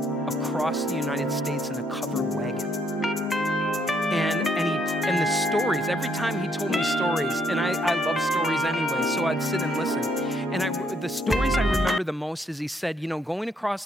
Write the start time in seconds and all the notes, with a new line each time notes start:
Already playing: D3 A#3 C4 D4 E4 G4 A#4
0.02 cabasa
0.31 cabasa
0.45 cabasa
0.59 cabasa
0.70 A#3 C4 D4
0.74 E4 G4
0.88 cabasa
1.02 cabasa
1.17 cabasa
1.45 cabasa
1.59 cabasa
1.74 cabasa
2.02 cabasa
2.13 D#3 G#3 C4 D#4 F4 G5, cabasa
2.18 F4 G4
2.31 cabasa
2.59 cabasa
2.73 cabasa
2.88 cabasa
2.99 G#3 C4 D#4
3.03 F4 G4 A#4
3.17 cabasa
3.31 C5, cabasa
3.45 cabasa
3.74 cabasa
3.87 D5, cabasa
4.02 cabasa
4.31 cabasa
4.41 G#3 C4 D#4, cabasa
4.46 F4 G4 D#5
4.59 cabasa
4.88 cabasa
5.02 G#4, cabasa
5.17 cabasa
5.27 G#3 C4 D#4
5.32 F4 G5
5.45 cabasa
5.59 cabasa
5.74 cabasa
6.02 cabasa
6.16 cabasa
6.31 cabasa
6.59 cabasa
6.70 A#3 D4 D#4 D5, cabasa
6.74 F4 G4 F5
6.88 cabasa
7.16 cabasa
7.30 cabasa
7.45 cabasa
7.55 A#3 D4 D#4
7.60 F4 G4
7.74 cabasa
7.88 D5, cabasa
8.03 cabasa
8.16 C5
8.31 cabasa
8.45 A#4, cabasa
8.60 cabasa
8.74 A#4
8.88 cabasa
8.98 D3 A#3 C4 D4
9.02 C4 E4 G4 A#4, cabasa
9.17 cabasa
9.45 cabasa
9.59 cabasa
9.74 cabasa
9.84 A#3 C4 D4
9.89 F4 G#4
10.03 cabasa
10.16 G#4, cabasa
10.31 cabasa
10.60 cabasa
10.74 cabasa
10.88 cabasa
11.17 cabasa
11.27 F1 G#3 C4 D#4, kick
11.31 F4 G4 C5, cabasa
11.45 cabasa
11.54 F5
11.61 D#5
11.74 F1, kick, cabasa
11.88 D#5, clap, cabasa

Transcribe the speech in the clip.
across the United States in a covered wagon. And, and, he, and the stories, every time he told me stories, and I, I love stories anyway, so I'd sit and listen. And I, the stories I remember the most is he said, you know, going across